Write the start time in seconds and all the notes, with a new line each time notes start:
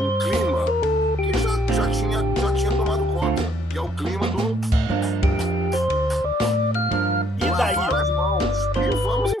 Already playing: G2 C5
0.33 E2, kick, snare, hi-hat pedal, ride
0.67 A#4, ride
0.82 D2 A4, kick, ride
1.19 G4
1.33 A#1, kick, snare, hi-hat pedal, ride
1.68 D3 A3 C4 F4, ride
1.85 A1, kick
2.36 C2, kick, snare, hi-hat pedal, ride
2.54 snare
2.70 snare, ride
2.86 D2, kick, ride
3.22 D3 A3 C4 F4
3.37 E2, kick, snare, hi-hat pedal, ride
3.70 ride
3.87 F2
4.05 snare
4.22 snare
4.37 A2, snare, hi-hat pedal
4.72 kick, crash
4.89 G2 F3 A#3 D4, kick
5.23 G4, kick, ride
5.39 F2, hi-hat pedal
5.73 C5
5.90 D2, kick, ride
6.24 D2 D5
6.40 A2, kick, snare, hi-hat pedal, ride
6.74 F5, ride
6.91 G2 F3 A#3 D4, kick, ride
7.41 E2 F5, kick, snare, hi-hat pedal, ride
7.74 E2, ride
7.88 D2 C5, kick, ride
7.93 D5
8.40 G1, kick, snare, hi-hat pedal, ride
8.74 F3 B3 D4 C5, ride
8.90 G#1 B4, kick, ride
9.25 G4